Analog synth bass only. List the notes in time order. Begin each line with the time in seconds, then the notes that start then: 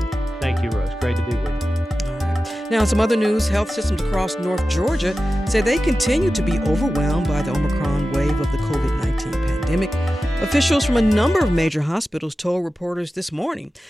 0.43 E2
1.01 E2
1.46 E1
1.61 E2
2.21 E2
2.80 D2
3.39 D2
3.84 D2
3.99 D1
4.58 D2
5.18 G1
5.77 G1
6.21 G2
6.36 G1
6.96 G1
7.55 A1
8.15 A1
8.59 A2
8.74 A1
9.34 A1
9.93 E2
10.52 E2
10.96 E1
11.11 E2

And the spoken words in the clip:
Thank you, Rose. Great to be with you. All right. Now, some other news health systems across North Georgia say they continue to be overwhelmed by the Omicron wave of the COVID 19 pandemic. Officials from a number of major hospitals told reporters this morning